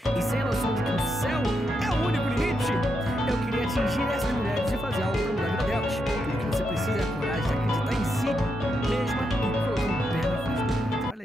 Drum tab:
SD |----o-------o---|----o-------o---|----o-------o---|----o-------o---|
T2 |-------oo-o----o|-------oo-o----o|-------oo-o----o|-------oo-o----o|
FT |ooo--oo-o-oo--o-|ooo--oo-o-oo--o-|ooo--oo-o-oo--o-|ooo--oo-o-oo--o-|
BD |o---o---o---o---|o---o---o---o---|o---o---o---o---|o---o---o---o---|

SD |----o-------o---|----o-------o---|
T2 |-------oo-o----o|-------oo-o----o|
FT |ooo--oo-o-oo--o-|ooo--oo-o-oo--o-|
BD |o---o---o---o---|o---o---o---o---|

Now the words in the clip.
e sem a noção de que o céu é o único limite. Eu queria atingir essas mulheres e fazer algo para mudar a vida delas. Tudo que você precisa é a coragem de acreditar em si mesma e colocar um pé na frente do outro. Olha